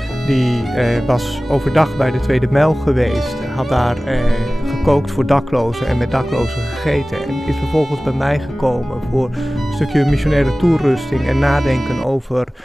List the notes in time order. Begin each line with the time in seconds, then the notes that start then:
Already playing: E5
0.09 E1 E2 G#3
0.42 G#4
0.60 F#1 E3 F#5
0.80 E5
0.94 D4 C#5
1.14 G#1 B2 B4
1.34 B4
1.66 A1 E3 G#3
1.99 G#4
2.18 B1 E2 G#3
2.52 G#4
2.71 C#2 E3
3.03 B3
3.08 D5
3.15 D4
3.24 D2 B2 B4
3.42 E4
3.60 D5
3.76 E2 E3 G#3 B4
3.96 E4
4.10 D4 D5
4.29 A2 G3 B4
4.48 E4
4.62 C#4 E4
4.80 G2 E3
5.16 C#4
5.35 E2
5.72 G4
5.87 D2 E3 G3 A4
6.09 B4
6.21 G4
6.26 E5
6.39 C#2 A2 G3
6.73 G4 B4
6.92 E2 E3 A4
7.12 G4
7.25 C#4 A4
7.44 C#2 E2
7.97 D2 G2
8.30 F#2
8.49 E2 G#3
8.83 G#4
9.02 B1 E3
9.36 D4
9.56 G#1 B2 B5
9.74 G#5
9.88 F#5, muted upright bass stroke
10.08 A1 E3 G#3 E5
10.25 C#5
10.42 G#4 B4
10.60 B1 E2 G#3 G#4
10.79 F#4
10.94 D4 E4
11.13 C#2 E3 E4
11.46 D4
11.65 D2 B2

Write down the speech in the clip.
die uh, was overdag bij de Tweede Mijl geweest, had daar uh, gekookt voor daklozen en met daklozen gegeten. En is vervolgens bij mij gekomen voor een stukje missionaire toerusting en nadenken over